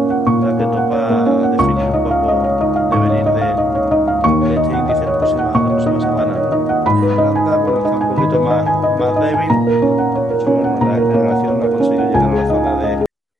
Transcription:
Already playing: A#2 A#3 C#4 C#5 F#5 C#6
0.10 F#5
0.27 A#2 C#6
0.42 C#5
0.60 A#3
0.77 F#5
0.93 C#5
1.10 A#3
1.26 C#4 C#5
1.43 F#5
1.59 C#2 C#6
1.76 C#5
1.93 D#4 D#5
2.11 F5
2.28 D#5
2.44 C#5
2.60 D#4 D#5
2.76 F5
2.92 G#2 C#6
3.10 C#5
3.26 D#4 D#5
3.41 F5
3.58 D#5
3.75 C#5
3.91 D#4 D#5
4.08 F5
4.24 D#2 C#6
4.41 C#5
4.57 D#4 D#5
4.73 F#5
4.89 D#5
5.07 C#5
5.22 D#4 D#5
5.39 F#5
5.54 A#2 C#6
5.70 C#5
5.86 D#4 D#5
6.02 F#5
6.19 D#5
6.35 C#5
6.52 D#4 D#5
6.69 F#5
6.86 G#2 B5
7.02 B4
7.18 D#4 D#5
7.36 G#5
7.52 D#5
7.67 B4
7.85 D#4 D#5
8.01 G#5
8.17 D#3 B5
8.33 B4
8.50 D#4 D#5
8.66 G#5
8.83 D#5
8.99 B4
9.16 D#4 D#5
9.34 G#5
9.50 A#2 A#5
9.67 A#4
9.82 C#4 C#5
9.98 F#5
10.15 C#5
10.30 A#4
10.46 C#4 C#5
10.64 F#5
10.81 A#2 A#5
10.97 A#4
11.14 A#3 C#5
11.31 F#5
11.47 C#5
11.63 A#4
11.80 C#4 C#5
11.98 F#5
12.14 C#2 G#5
12.32 G#4
12.50 D#4 D#5
12.66 F5
12.84 D#5
13.01 G#4

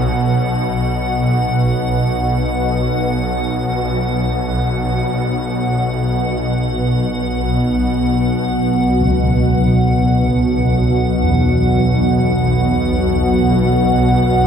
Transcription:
Already playing: B1 B2 F#5
6.24 B1 B2 B3 F#5
7.35 F#4
9.01 C#2
10.44 F#5
11.24 E2

